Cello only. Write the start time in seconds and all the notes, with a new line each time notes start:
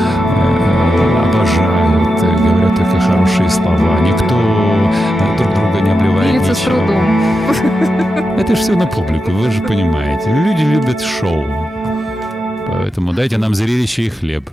0.03 E3
2.16 F#3
3.79 E3
4.32 E3
5.96 D3
6.48 E3
7.58 F#3
8.62 F#3
10.73 A3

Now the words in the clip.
э, э, обожают, говорят только хорошие слова. Никто э, друг друга не обливает верится с ничем. трудом. Это же все на публику, вы же понимаете. Люди любят шоу. Поэтому дайте нам зрелище и хлеб.